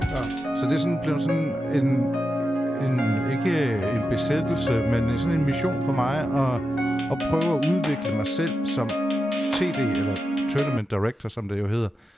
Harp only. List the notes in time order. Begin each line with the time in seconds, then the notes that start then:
0.01 F#5
0.44 D#5
1.29 C#5
2.14 D#5
2.98 F5
3.82 D#5
4.67 C#5
5.51 F5
6.77 F#5
7.20 D#5
8.04 C#5
8.89 D#5
9.74 F5
10.58 D#5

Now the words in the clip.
Ja. Så det er sådan blevet sådan en, en, ikke en besættelse, men sådan en mission for mig at, at prøve at udvikle mig selv som TD, eller Tournament Director, som det jo hedder,